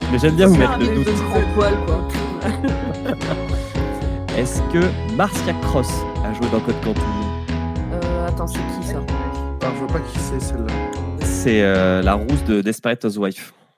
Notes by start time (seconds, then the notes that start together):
Already playing: E5 E6
0.00 D#2 B3 E4 G#4 A#4, snare, clap, closed hi-hat, tambourine
0.08 B4
0.28 B1 F#2, closed hi-hat, tambourine
0.54 C#2 F2 C#4 F4 G#4 B4 D#5 D#6, kick, snare, closed hi-hat, tambourine
0.81 D#2, closed hi-hat, tambourine
1.07 F2 B3 C#4 F4 G#4 B4, snare, clap, closed hi-hat, tambourine
1.35 D#2 G#2, kick, closed hi-hat, tambourine
1.61 G#2 C#4 F4 G#4 B4, kick, snare, closed hi-hat, tambourine
1.87 C#2 C#4 F4 G#4 B4, kick, closed hi-hat, tambourine
2.14 B3 C#4 F4 G#4 B4, snare, clap, closed hi-hat, tambourine
2.41 F1 F2, closed hi-hat, tambourine
2.67 F#1 F#2 C#4 F#4 A4 C#5 C#6, kick, snare, closed hi-hat, tambourine
2.94 G#1, closed hi-hat, tambourine
3.21 A1 C#4 F#4 A4 C#5, snare, clap, closed hi-hat, tambourine
3.49 G#1, kick, closed hi-hat, tambourine
3.74 G#2 C#4 F#4 A4 C#5, kick, snare, closed hi-hat, tambourine
4.01 F#1 C#4 F#4 A4 C#5, kick, closed hi-hat, tambourine
4.28 A1 C#4 F#4 A4 C#5, snare, clap, closed hi-hat, tambourine
4.55 E1 F#2 B3 E4 G#4 B4 B5, kick, closed hi-hat, tambourine
4.81 E1 E2, snare, closed hi-hat, tambourine
5.09 G#1, closed hi-hat, tambourine
5.34 F#1 B3 E4 G#4 B4, snare, clap, closed hi-hat, tambourine
5.62 E1 G#2 C#6, kick, closed hi-hat, tambourine
5.88 G#2 B3 E4 G#4 B4 B5, kick, snare, closed hi-hat, tambourine
6.03 snare
6.15 G#1 B3 E4 G#4 B4 G#5, kick, closed hi-hat, tambourine
6.41 F#1 B3 E4 G#4 B4 F#5, snare, clap, closed hi-hat, tambourine
6.56 snare
6.69 G#1 E2 E5, snare, closed hi-hat, tambourine
6.82 A1, snare
6.95 E1 E2 B3 E4 G#4 B4, kick, snare, closed hi-hat, crash
7.21 E1, closed hi-hat
7.47 E2 B3 E4 G#4 B4, snare, closed hi-hat
7.76 B1 G#2, kick, closed hi-hat
8.01 C#2 B3 E4 G#4 B4, kick, snare, closed hi-hat
8.28 B1 B3 E4 G#4 B4, kick, closed hi-hat
8.54 F#2 B3 E4 G#4 B4, snare, closed hi-hat
8.82 B1 E2, closed hi-hat
9.08 C#2 F2 C#4 F4 G#4 B4, kick, snare, closed hi-hat
9.34 C#2, closed hi-hat
9.61 C#3 B3 C#4 F4 G#4 B4, snare, closed hi-hat
9.89 G#1 B2, kick, closed hi-hat
10.15 B1 C#4 F4 G#4 B4, kick, snare, closed hi-hat
10.41 C#2 C#4 F4 G#4 C#5, kick, closed hi-hat
10.69 G#2 B3 C#4 F4 G#4 B4, snare, closed hi-hat
10.95 F1 F2, closed hi-hat
11.21 F#1 F#2 C#4 F#4 A4 C#5, kick, snare, closed hi-hat
11.48 F#1, closed hi-hat
11.75 F#2 C#4 F#4 A4 C#5, snare, closed hi-hat
12.02 C#2 A2, kick, closed hi-hat
12.29 D#2 C#4 F#4 A4 C#5, kick, snare, closed hi-hat